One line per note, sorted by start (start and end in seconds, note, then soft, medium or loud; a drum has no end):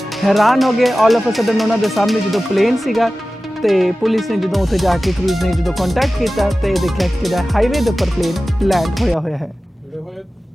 0.00 2.54 D#3 medium
0.00 0.57 C#4 medium
0.00 0.57 F#4 medium
0.00 2.54 G#4 loud
0.00 0.33 C#5 medium
0.00 riser medium
0.12 0.21 D#4 medium
0.12 snare medium
0.12 closed hi-hat medium
0.24 0.34 G#4 medium
0.36 0.46 D#4 medium
0.36 0.59 D#5 medium
0.36 open hi-hat medium
0.49 0.58 D#4 medium
0.49 closed hi-hat medium
0.49 high woodblock medium
0.61 2.56 C4 medium
0.61 2.56 A#4 medium
0.61 0.71 C5 loud
0.61 0.72 F#5 loud
0.61 snare medium
0.61 closed hi-hat medium
0.73 0.83 D#4 medium
0.86 0.95 D#4 medium
0.86 1.31 G#5 loud
0.86 snare medium
0.86 open hi-hat loud
0.98 1.07 C5 medium
0.98 closed hi-hat medium
1.10 1.20 D#4 medium
1.10 snare medium
1.10 closed hi-hat medium
1.23 1.32 D#4 medium
1.35 1.58 A#5 loud
1.35 snare medium
1.35 open hi-hat medium
1.47 1.57 D#4 medium
1.47 closed hi-hat medium
1.59 1.69 D#4 medium
1.59 snare medium
1.59 closed hi-hat medium
1.72 1.81 A#4 medium
1.84 1.93 D#4 medium
1.84 2.30 D#5 medium
1.84 snare medium
1.84 open hi-hat loud
1.97 closed hi-hat medium
2.09 2.18 D#4 medium
2.09 snare medium
2.09 closed hi-hat medium
2.21 2.30 A#4 loud
2.33 2.43 D#4 medium
2.33 2.44 F5 medium
2.33 snare medium
2.33 open hi-hat medium
2.46 2.55 D#4 medium
2.46 closed hi-hat medium
2.46 high woodblock medium
2.58 2.67 A#4 loud
2.70 2.79 D#4 medium
2.82 2.92 D#4 medium
2.95 3.04 A#4 loud
3.07 3.16 D#4 medium
3.19 3.29 D#4 medium
3.44 3.53 D#4 medium
3.56 3.66 D#4 medium
3.69 3.78 G#4 medium
3.81 3.90 D#4 medium
4.05 4.15 D#4 medium
4.18 4.27 D#4 medium
4.30 4.39 D#4 medium
4.42 4.52 D#4 medium
4.54 9.14 C#3 medium
4.54 9.14 G#3 medium
4.54 9.14 A#3 medium
4.54 9.14 F4 medium
4.54 4.64 A#4 loud
4.54 kick loud
4.54 closed hi-hat medium
4.54 crash loud
4.54 impact medium
4.54 cabasa soft
4.67 4.76 C#2 medium
4.67 4.76 C#4 medium
4.67 low conga medium
4.67 cabasa soft
4.79 4.89 C#2 loud
4.79 4.89 C#4 medium
4.79 open hi-hat loud
4.79 cabasa medium
4.79 high woodblock medium
4.91 5.01 C#2 medium
4.91 5.01 A#4 medium
4.91 closed hi-hat medium
4.91 high conga medium
4.91 cabasa soft
4.91 high woodblock medium
5.03 5.13 C#4 medium
5.03 kick loud
5.03 snare loud
5.03 closed hi-hat medium
5.03 cabasa medium
5.16 5.26 C#2 medium
5.16 5.25 C#4 medium
5.16 cabasa soft
5.28 5.74 F5 loud
5.28 open hi-hat medium
5.28 cabasa medium
5.40 5.50 C#2 medium
5.40 5.50 C#4 medium
5.40 closed hi-hat medium
5.40 cabasa soft
5.53 5.62 C#4 medium
5.53 kick loud
5.53 closed hi-hat medium
5.53 cabasa soft
5.65 5.75 G#4 medium
5.65 cabasa soft
5.76 5.87 C#2 medium
5.76 5.87 C#4 medium
5.76 open hi-hat loud
5.76 cabasa medium
5.90 5.99 C#2 medium
5.90 closed hi-hat medium
5.90 cabasa soft
6.02 6.12 C#4 medium
6.02 6.25 D#5 loud
6.02 kick loud
6.02 snare loud
6.02 closed hi-hat medium
6.02 cabasa medium
6.14 6.24 C#2 medium
6.14 6.24 G#4 medium
6.14 high conga medium
6.14 low conga loud
6.14 cabasa soft
6.14 high woodblock medium
6.26 6.36 C#4 medium
6.26 6.75 C#5 loud
6.26 open hi-hat loud
6.26 cabasa loud
6.38 6.48 C#2 medium
6.38 6.48 C#4 medium
6.38 closed hi-hat medium
6.38 cabasa soft
6.38 high woodblock medium
6.50 6.61 G#4 loud
6.50 kick loud
6.50 closed hi-hat medium
6.50 cabasa medium
6.63 6.73 C#2 medium
6.63 6.73 C#4 medium
6.63 low conga loud
6.63 cabasa soft
6.75 6.85 C#2 loud
6.75 6.85 C#4 medium
6.75 7.02 C5 loud
6.75 open hi-hat loud
6.75 cabasa loud
6.75 high woodblock medium
6.88 6.98 C#2 medium
6.88 6.98 G#4 medium
6.88 closed hi-hat medium
6.88 high conga medium
6.88 cabasa soft
6.88 high woodblock medium
7.00 7.10 C#4 medium
7.00 7.25 A#4 medium
7.00 kick loud
7.00 snare loud
7.00 closed hi-hat medium
7.00 cabasa medium
7.13 7.22 C#2 medium
7.13 7.22 C#4 medium
7.13 cabasa soft
7.25 8.19 A#4 medium
7.25 open hi-hat loud
7.25 cabasa loud
7.37 7.47 C#2 medium
7.37 7.47 C#4 medium
7.37 closed hi-hat medium
7.37 cabasa soft
7.49 7.59 C#4 medium
7.49 kick loud
7.49 closed hi-hat medium
7.49 cabasa soft
7.62 7.71 F#4 medium
7.62 cabasa soft
7.74 7.84 C#2 loud
7.74 7.84 C#4 medium
7.74 open hi-hat loud
7.74 cabasa loud
7.74 high woodblock medium
7.87 7.96 C#2 medium
7.87 closed hi-hat medium
7.87 cabasa soft
7.98 8.08 C#4 medium
7.98 kick loud
7.98 snare loud
7.98 closed hi-hat medium
7.98 cabasa medium
8.11 8.21 C#2 medium
8.11 8.20 F4 medium
8.11 high conga medium
8.11 cabasa soft
8.11 high woodblock medium
8.23 8.33 C#4 medium
8.23 open hi-hat loud
8.23 cabasa medium
8.36 8.45 C#2 medium
8.36 8.45 C#4 medium
8.36 closed hi-hat medium
8.36 cabasa soft
8.47 8.57 G#4 loud
8.47 kick loud
8.47 closed hi-hat medium
8.47 cabasa medium
8.60 8.70 C#2 medium
8.60 8.70 C#4 medium
8.60 low conga loud
8.60 cabasa soft
8.72 8.82 C#2 loud
8.72 8.82 C#4 medium
8.72 open hi-hat loud
8.72 cabasa loud
8.72 high woodblock medium
8.85 8.94 C#2 medium
8.85 8.94 G#4 medium
8.85 closed hi-hat medium
8.85 high conga medium
8.85 cabasa soft
8.85 high woodblock medium
8.97 9.07 C#4 medium
8.97 kick loud
8.97 snare loud
8.97 closed hi-hat medium
8.97 cabasa medium
9.09 9.14 C#2 medium
9.09 9.14 C#4 medium
9.09 cabasa soft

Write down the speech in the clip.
ਹੈਰਾਨ ਹੋ ਗਏ ਆਲ ਆਫ ਅ ਸਡਨ ਉਹਨਾਂ ਦੇ ਸਾਹਮਣੇ ਜਦੋਂ ਪਲੇਨ ਸੀਗਾ ਤੇ ਪੁਲਿਸ ਨੇ ਜਦੋਂ ਉੱਥੇ ਜਾ ਕੇ ਕਰੂਜ਼ ਨੇ ਜਦੋਂ ਕੰਟੈਕਟ ਕੀਤਾ ਤੇ ਦੇਖਿਆ ਕਿ ਜਿਹੜਾ ਹਾਈਵੇ ਦੇ ਉੱਪਰ ਪਲੇਨ ਲੈਂਡ ਹੋਇਆ ਹੋਇਆ ਹੈ।